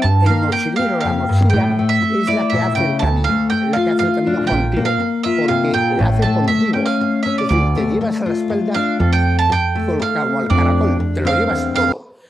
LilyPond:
<<
  \new Staff \with { instrumentName = "Mandolin" } { \time 3/4 \key d \minor \tempo 4 = 120 a''8 f''8 g''8 f''8 f''4 | g''8. e''8. d''8 e''8 g''8 | a''8 f''8 g''8 f''8 f''4 | g''8. f''8. e''8 f''8 g''8~ |
g''8 a''8 e''8 g''16 f''8. e''16 d''16 | d''2 r8 f''8~ | f''16 g''8 a''16 g''4 f''4 | d''4 r8 f''4 f''8 | }
  \new Staff \with { instrumentName = "Steel-string acoustic guitar" } { \time 3/4 \key d \minor << { g8 bes4 g'4. | r8 a4 e'4. | r8 a4 f'4 d'8 | r8 bes4 f'4. |
r8 a4 cis'4 cis'8 | r8 a4 f'4 d'8 | a'4. a4. | d'4. c'4. | } \\ { g,4 r4 f,8 g,8 | a,4 r4 bes,8 cis8 | d,4 r2 | bes,4 r4 c8 bes,8 |
a,4 r2 | d,4 r2 | f,4 r2 | f,4 r4 e,8 f,8 | } >> }
  \new Staff \with { instrumentName = "Fretless electric bass" } { \clef bass \time 3/4 \key d \minor g,8 r2 r8 | a,8 r2 r8 | d,8 r2 r8 | bes,,8 r2 r8 |
a,,8 r2 r8 | d,8 r2 r8 | f,2 r4 | f,2 r4 | }
>>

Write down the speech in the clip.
el mochilero, la mochila, es la que hace el camino, es la que hace el camino contigo, porque la hace contigo. Es decir, te llevas a la espalda como el caracol, te lo llevas todo.